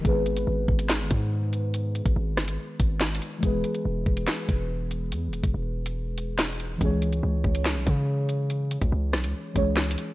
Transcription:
<<
  \new Staff \with { instrumentName = "Synth keys" } { \time 4/4 \key gis \minor \tempo 4 = 142 <dis gis b gis' b'>1~ | <dis gis b gis' b'>1 | <e gis b gis' b'>1~ | <e gis b gis' b'>1 |
<e gis cis' gis' cis''>1~ | <e gis cis' gis' cis''>2~ <e gis cis' gis' cis''>8 <e gis cis' gis' cis''>4. | }
  \new Staff \with { instrumentName = "808-style bass" } { \clef bass \time 4/4 \key gis \minor gis,,4 gis,,8 gis,,8. g,,16 gis,4.~ | gis,8. gis,,16 gis,,8 g,,16 gis,,16 r8 gis,,4 r8 | e,,8 r8 e,,8 e,,8 r8 e,,4. | e,16. e,,16. e,,16 e,,2. |
cis,4 cis,8 cis,8. b,,16 cis4.~ | cis8. cis,16 cis,8 b,,16 cis,16 r8 cis,4 r8 | }
  \new DrumStaff \with { instrumentName = "Drums" } \drummode { \time 4/4 <hh bd>8 hh16 hh16 r8 bd16 hh16 <hc sn>8 <hh bd>8 r8 hh8 | hh8 hh16 <hh bd>16 r8 <ss sn>16 hh16 r8 <hh bd>8 \tuplet 3/2 { <hc hh sn>16 hh16 hh16 hh16 r16 r16 } | <hh bd>8 hh16 hh16 r8 bd16 hh16 <hc sn>8 <hh bd>8 r8 hh8 | hh8 hh16 <hh bd>16 r8. hh16 r8 hh8 <hc hh sn>8 hh8 |
<hh bd>8 hh16 hh16 r8 bd16 hh16 <hc sn>8 <hh bd>8 r8 hh8 | hh8 hh16 <hh bd>16 r8 <ss sn>16 hh16 r8 <hh bd>8 \tuplet 3/2 { <hc hh sn>16 hh16 hh16 hh16 r16 r16 } | }
>>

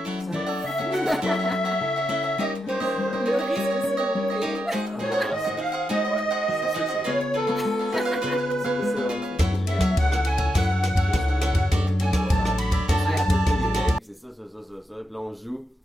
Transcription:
<<
  \new Staff \with { instrumentName = "Accordion" } { \time 4/4 \key fis \minor \tempo 4 = 103 r8 d''8 e''8 fis''8 e''2 | dis''8 bis'4 cis''2 r8 | r8 cis''8 dis''8 eis''8 dis''2 | cis''8 a'4 b'2 r8 |
r8 e''8 fis''8 gis''8 fis''2 | r8 gis''8 a''8 b''8 a''2 | }
  \new Staff \with { instrumentName = "Cavaquinho" } { \time 4/4 \key fis \minor <e' a' cis'' fis''>16 r16 <e' a' cis'' fis''>16 <a' cis'' fis''>8 <a' cis'' fis''>16 <e' a' cis'' fis''>16 <a' cis'' fis''>16 <e' a' cis'' fis''>16 <a' cis'' fis''>16 r16 <a' cis'' fis''>8 <a' cis'' fis''>16 <e' a' cis'' fis''>16 <a' cis'' fis''>16 | <dis' g' cis'' dis''>16 r16 <dis' g' cis'' dis''>16 <g' cis'' dis''>8 <g' cis'' dis''>16 <dis' g' cis'' dis''>16 <g' cis'' dis''>16 <dis' g' cis'' dis''>16 <g' cis'' dis''>16 r16 <g' cis'' dis''>8 <g' cis'' dis''>16 <dis' g' cis'' dis''>16 <g' cis'' dis''>16 | <dis' gis' bis' fis''>16 r16 <dis' gis' bis' fis''>16 <gis' bis' fis''>8 <gis' bis' fis''>16 <dis' gis' bis' fis''>16 <gis' bis' fis''>16 <dis' gis' bis' fis''>16 <gis' bis' fis''>16 r16 <gis' bis' fis''>8 <gis' bis' fis''>16 <dis' gis' bis' fis''>16 <gis' bis' fis''>16 | <eis' b' cis'' eis''>16 r16 <eis' b' cis'' eis''>16 <b' cis'' eis''>8 <b' cis'' eis''>16 <eis' b' cis'' eis''>16 <b' cis'' eis''>16 <eis' b' cis'' eis''>16 <b' cis'' eis''>16 r16 <b' cis'' eis''>8 <b' cis'' eis''>16 <eis' b' cis'' eis''>16 <b' cis'' eis''>16 |
<e' a' cis'' fis''>16 r16 <e' a' cis'' fis''>16 <a' cis'' fis''>8 <a' cis'' fis''>16 <e' a' cis'' fis''>16 <a' cis'' fis''>16 <e' a' cis'' fis''>16 <a' cis'' fis''>16 r16 <a' cis'' fis''>8 <a' cis'' fis''>16 <e' a' cis'' fis''>16 <a' cis'' fis''>16 | <fis' a' cis'' d''>16 r16 <fis' a' cis'' d''>16 <a' cis'' d''>8 <a' cis'' d''>16 <fis' a' cis'' d''>16 <a' cis'' d''>16 <fis' a' cis'' d''>16 <a' cis''>16 r16 <a' cis'' d''>8 <a' cis'' d''>16 <fis' a' cis'' d''>16 <a' cis'' d''>16 | }
  \new Staff \with { instrumentName = "Nylon-string guitar" } { \time 4/4 \key fis \minor << { <cis' e' a'>8 <cis' e' a'>8 r16 <cis' e' a'>8. <cis' e' a'>8 <cis' e' a'>16 r16 <cis' e' a'>16 r16 <cis' e' a'>8 | <cis' dis' ais'>16 r16 <cis' dis' ais'>16 <cis' dis' ais'>8 <cis' dis' ais'>8. <cis' dis' ais'>16 r16 <cis' dis' ais'>16 r16 <cis' dis' ais'>8 <cis' dis' ais'>16 r16 | <dis' fis' bis'>8 <dis' fis' bis'>8 r16 <dis' fis' bis'>8. <dis' fis' bis'>4 <dis' fis' bis'>16 r16 <dis' fis' bis'>16 r16 | <b eis' gis'>8. <b eis'>8. <b eis' gis'>8 <b eis' gis'>8. <b eis' gis'>8 <b eis' gis'>8. |
<e' a' cis''>8 <e' a' cis''>8 r16 <e' a' cis''>8. <e' a' cis''>4 <e' a' cis''>8 <e' a' cis''>16 r16 | <d' a' cis''>8 <d' a' cis''>8. <d' a' cis''>8. <d' a' cis''>8. r16 <d' a' cis''>16 r16 <d' a' cis''>16 r16 | } \\ { fis4 cis4 fis4 cis4 | g4 g4 g4 g4 | gis4 dis4 gis4 dis4 | cis4 gis4 cis4 gis4 |
fis4 cis4 fis4 cis4 | fis4 fis4 fis4 fis4 | } >> }
  \new Staff \with { instrumentName = "Fingered electric bass" } { \clef bass \time 4/4 \key fis \minor r1 | r1 | r1 | r1 |
fis,8. fis16 cis,4 fis,8. fis,16 cis,8. fis,16 | fis,8. fis16 a,,4 fis,8. fis,16 a,,8. bis,,16 | }
  \new DrumStaff \with { instrumentName = "Drums" } \drummode { \time 4/4 r4 r4 r4 r4 | r4 r4 r4 r4 | r4 r4 r4 r4 | r4 r4 r4 r4 |
<bd cymr ss>8 cymr16 <bd cymr ss>16 <bd cymr>16 ss16 cymr16 <bd cymr>16 <bd cymr ss>8 <cymr ss>16 <bd cymr>16 <bd cymr ss>8 <cymr ss>16 <bd cymr>16 | <bd cymr ss>8 cymr16 <bd cymr ss>16 <bd cymr>16 ss16 cymr16 <bd cymr>16 <bd cymr ss>8 <cymr ss>16 <bd cymr>16 <bd cymr ss>8 <cymr ss>16 <bd cymr>16 | }
>>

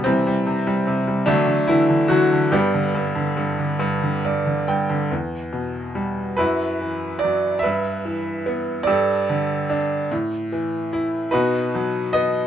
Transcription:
<<
  \new Staff \with { instrumentName = "Upright piano" } { \time 6/8 \key g \major \tempo 4. = 48 << { r2. | r2 d''8 g''8 | \key e \minor r2. | r2. |
r2. | } \\ { c'4. d'8 e'8 fis'8 | g'2~ g'8 r8 | r4. b'4 d''8 | e''4. d''4 r8 |
r4. b'4 dis''8 | } >> }
  \new Staff \with { instrumentName = "Upright piano" } { \clef bass \time 6/8 \key g \major << { <c e g>4. <fis a>8 e8 fis8 | <g b d'>2~ <g b d'>8 r8 | \key e \minor r4. <e' fis'>4. | b'4. <g' a'>4. |
r4. <dis' fis'>4. | } \\ { r16 g16 c16 g16 c16 g16 d16 d16 d16 d16 d16 d16 | g,16 d16 g,16 d16 g,16 d16 g,16 d16 g,16 d16 g,16 d16 | e,8 b,8 g8 fis,8 e8 fis8 | g,8 e8 b8 g,8 d8 d'8 |
a,8 e8 e'8 b,8 fis8 b8 | } >> }
>>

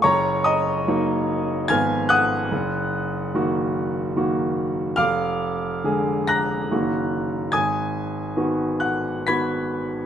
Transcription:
<<
  \new Staff \with { instrumentName = "Upright piano" } { \time 3/4 \key ees \minor \tempo 4 = 73 <des'' bes'' des'''>8 <ees'' bes'' ees'''>4. <aes'' f''' aes'''>8 <ges'' ees''' ges'''>8~ | <ges'' ees''' ges'''>2. | <f'' d''' f'''>4. <bes'' ges''' bes'''>4. | <aes'' ees''' aes'''>4. <ges'' ges'''>8 <ces''' aes''' ces''''>4 | }
  \new Staff \with { instrumentName = "Upright piano" } { \time 3/4 \key ees \minor ges,,4 <ges bes ees'>4 <aes,, f ces' f'>4 | ges,,4 <ees bes ges'>4 <ees bes ges'>4 | f,,4 <d aes aes'>4 <ges,, ees bes ges'>4 | aes,,4 <ees ces' ges'>4 <ees ces' ges'>4 | }
>>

